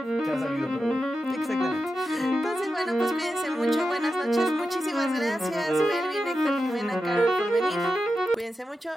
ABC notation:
X:1
M:12/8
L:1/16
Q:3/8=87
K:Bbm
V:1 name="Viola"
B, E C D E C B, C D E C E C G E F G E C E F G E G | B, G E F G E B, E F G E G B, G E F G E D C B, A, G, F, | E, A F G A F E D C B, A, G, F, B G A B G F, G A B G B |]